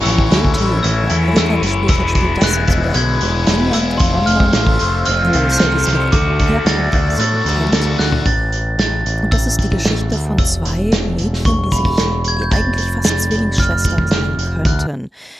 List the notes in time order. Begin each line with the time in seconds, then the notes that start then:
Already playing: A2 E3 A4 C#5 E5 C#6
0.03 A1 A3 C#4 E4 E6, closed hi-hat
0.18 kick
0.30 D2 E3 A3 C#4 E4, snare, closed hi-hat
0.45 kick
0.56 A1 A2 E3 A3 C#4 E4, closed hi-hat
0.82 A1 E3 A3 C#4 E4 E6, closed hi-hat
1.10 E2 A3 C#4 E4, closed hi-hat
1.36 E2 A2 E3 A3 C#4 E4 E6, snare, closed hi-hat
1.61 F#1 E3 A3 C#4 E4, closed hi-hat
1.87 E1 E2 B2 E3 G#3 B3 E4 G#4 B4 B5 E6, kick, closed hi-hat
2.15 E3 G#3 B3 E4, kick, closed hi-hat
2.41 E1 E3 G#3 B3 E4 F#6, snare, closed hi-hat
2.67 E1 E2 B2 E3 G#3 B3 E4, kick, closed hi-hat
2.93 B1 E3 G#3 B3 E4 G#6, closed hi-hat
3.21 E1 E3 G#3 B3 E4, closed hi-hat
3.47 E1 E2 B2 E3 G#3 B3 E4, snare, closed hi-hat
3.73 E1 E3 G#3 B3 E4 E6, closed hi-hat
3.98 F1 F2 C3 F3 A3 C4 F4 C6, kick, closed hi-hat
4.02 A4 C5 F5 C6
4.26 F1 F3 A3 C4 F4 F6, closed hi-hat
4.40 kick
4.53 A1 F3 A3 C4 F4, snare, closed hi-hat
4.67 kick
4.79 F1 F2 C3 F3 A3 C4 F4, closed hi-hat
5.05 F1 F3 A3 C4 F4 F6, closed hi-hat
5.33 C2 F3 A3 C4 F4, closed hi-hat
5.52 G6
5.58 F2 C3 F3 A3 C4 F4 F6, snare, closed hi-hat
5.62 C2
5.85 C2 F3 A3 C4 F4, snare, closed hi-hat
6.12 D2 D3 A3 D4 F#4 D5 F#5 B5 D6, kick, closed hi-hat
6.39 A3 D4 F#4, kick, closed hi-hat
6.65 D2 D3 A3 B3 D4 A6, snare, closed hi-hat
6.69 F#4
6.93 D2 D3 A3 D4 F#4, kick, closed hi-hat
7.18 A2 D3 A3 B3 D4 F#4 A6, closed hi-hat
7.45 D2 A3 D4 F#4, closed hi-hat
7.72 D2 D3 A3 B3 D4 F#4, snare, closed hi-hat
7.98 D2 D3 A3 D4 F#4 F#6, snare
8.12 floor tom
8.26 A1 A6, kick, closed hi-hat
8.52 closed hi-hat
8.78 A1 A6, snare, closed hi-hat
9.05 A1, closed hi-hat
9.31 A1 E6, kick, closed hi-hat
9.59 kick, closed hi-hat
9.72 kick
9.84 A1, snare, closed hi-hat
10.12 D2, closed hi-hat
10.38 E1 E6, kick, closed hi-hat
10.65 E1, closed hi-hat
10.91 E1, snare, closed hi-hat
11.18 E1, closed hi-hat
11.33 snare
11.45 E1 C#6, kick, closed hi-hat
11.63 C#6
11.72 E1 B5, kick, closed hi-hat
11.85 kick
11.97 E1, snare, closed hi-hat
12.24 G#6, closed hi-hat
12.41 G6
12.51 F1 A6, kick, closed hi-hat
12.78 closed hi-hat
13.04 F1 A6, snare, closed hi-hat
13.31 F1, closed hi-hat
13.58 F1 F6, kick, closed hi-hat
13.85 kick, closed hi-hat
13.98 kick
14.11 F1, snare, closed hi-hat
14.37 F1, closed hi-hat
14.65 D2 F#6, kick, closed hi-hat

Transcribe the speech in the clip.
On Beauty in Amerika gespielt hat, spielt das jetzt wieder in, in England, in London, wo Sadie Smith eben auch herkommt und was sie gut kennt. Und das ist die Geschichte von zwei Mädchen, die sich die eigentlich fast Zwillingsschwestern sein könnten.